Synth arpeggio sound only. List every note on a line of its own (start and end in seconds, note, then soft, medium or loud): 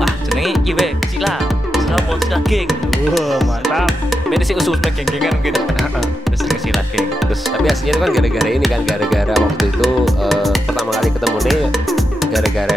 0.21 0.28 D4 medium
0.55 0.64 D4 loud
0.79 0.88 D4 medium
1.16 1.23 D4 loud
1.40 1.47 D4 medium
1.74 1.83 D4 loud
1.98 2.07 D4 medium
2.35 2.42 D4 loud
2.46 2.54 D4 medium
2.83 2.90 D4 loud
3.07 3.14 D4 medium
3.41 3.50 D4 medium
3.65 3.74 D4 medium
4.02 4.09 D4 loud
4.26 4.33 D4 medium
4.60 4.69 D4 loud
4.84 4.93 D4 medium
5.21 5.28 D4 loud
5.45 5.52 D4 medium
5.79 5.88 D4 loud
6.03 6.12 D4 medium
6.40 6.47 D4 loud
6.64 6.71 D4 medium
6.98 7.07 D4 loud
7.22 7.31 D4 medium
7.59 7.66 D4 loud
7.83 7.90 D4 medium
8.17 8.26 D4 loud
8.41 8.50 D4 medium
8.78 8.85 D4 loud
9.02 9.09 D4 medium
9.36 9.45 D4 medium
9.60 9.69 D4 medium
9.97 10.04 D4 loud
10.08 10.16 D4 medium
10.45 10.52 D4 loud
10.69 10.75 D4 medium
11.03 11.12 D4 medium
11.27 11.35 D4 medium
11.64 11.71 D4 loud
11.88 11.94 D4 medium
12.22 12.31 D4 loud
12.46 12.54 D4 medium